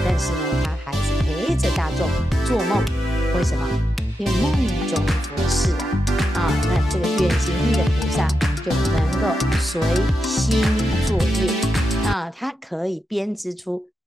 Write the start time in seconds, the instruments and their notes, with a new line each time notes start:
Already playing: analog polysynth D4 E4 G4 C5
0.09 fm bass C2, kick
0.52 fm bass C2
0.65 finger snap, kick
0.92 fm bass G1, analog polysynth D4 E4 G4 D5
1.20 kick
1.48 fm bass C2
1.63 analog polysynth D4 E4 G4 C5
1.76 finger snap, kick
1.91 fm bass C2
2.04 fm bass F1
2.18 fm bass E1
2.31 fm bass A1, analog polysynth C4 E4 G4 A4, kick
2.59 analog polysynth C4 E4 G4 A4
2.74 fm bass A1
2.87 fm bass A1, analog polysynth C4 E4 G4, finger snap, kick
3.15 fm bass G1
3.43 fm bass A1, kick
3.70 fm bass A1
3.98 fm bass A2, finger snap, kick
4.26 fm bass A1, analog polysynth C4 E4 G4 C5
4.41 fm bass D2
4.53 fm bass G1, synth arpeggio sound G3, analog polysynth B3 D4 F4 G4, kick
4.69 closed hi-hat
4.81 synth arpeggio sound G3
4.96 fm bass G1, synth arpeggio sound D4, closed hi-hat
5.08 kick, snare, clap
5.24 closed hi-hat
5.37 fm bass F1, analog polysynth B3 D4 F4 G4
5.52 synth arpeggio sound G4, closed hi-hat
5.65 kick
5.79 synth arpeggio sound B3, closed hi-hat
5.92 fm bass G1, synth arpeggio sound G3
6.07 analog polysynth B3 D4 F4 G4, closed hi-hat
6.19 synth arpeggio sound G3, kick, snare, clap
6.35 fm bass G1, synth arpeggio sound F4, closed hi-hat
6.48 fm bass D2, synth arpeggio sound F3, analog polysynth A3 D4 F4 A4
6.63 fm bass A1, closed hi-hat
6.76 fm bass D2, synth arpeggio sound F3, kick
6.91 closed hi-hat
7.03 synth arpeggio sound F3, analog polysynth A3 D4 F4 A4
7.18 fm bass D2, synth arpeggio sound D4, closed hi-hat
7.31 fm bass C2, analog polysynth A3 D4 F4 A4, kick, snare, clap
7.46 closed hi-hat
7.59 fm bass D2
7.74 synth arpeggio sound F5, closed hi-hat
7.87 fm bass D2, kick
8.02 synth arpeggio sound A3, closed hi-hat
8.15 fm bass D2, synth arpeggio sound F3
8.29 closed hi-hat
8.42 fm bass D3, synth arpeggio sound F3, kick, snare, clap
8.57 synth arpeggio sound F4, closed hi-hat
8.70 fm bass C2, synth arpeggio sound G3, analog polysynth C4 D4 E4 G4
8.85 fm bass G1, closed hi-hat
8.98 fm bass C2, synth arpeggio sound G3, kick
9.13 closed hi-hat
9.26 synth arpeggio sound G3
9.40 fm bass C2, synth arpeggio sound D4, closed hi-hat
9.53 kick, snare, clap
9.68 closed hi-hat
9.81 fm bass A1, analog polysynth C4 D4 E4 G4
9.96 synth arpeggio sound G4, closed hi-hat
10.09 kick
10.24 synth arpeggio sound C4, closed hi-hat
10.37 fm bass C2, synth arpeggio sound G3
10.51 analog polysynth C4 D4 E4 A4, closed hi-hat
10.64 synth arpeggio sound G3, kick, snare, clap
10.79 fm bass C2, synth arpeggio sound E4, closed hi-hat
10.92 fm bass F1, synth arpeggio sound G3
11.07 fm bass E1, closed hi-hat
11.20 fm bass A1, synth arpeggio sound G3, analog polysynth A3 C#4 E4 G4, kick, shaker
11.35 closed hi-hat, shaker
11.48 synth arpeggio sound G3, analog polysynth A3 C#4 E4 G4, shaker
11.63 fm bass A1, synth arpeggio sound C#4, closed hi-hat, shaker
11.75 fm bass A1, analog polysynth A3 C#4 E4 G4, kick, snare, clap, shaker
11.91 closed hi-hat, shaker
12.04 fm bass G1, shaker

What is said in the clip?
但是呢，他还是陪着大众做梦。为什么？因为梦中佛事啊啊！那这个远行地的菩萨就能够随心作业啊，他可以编织出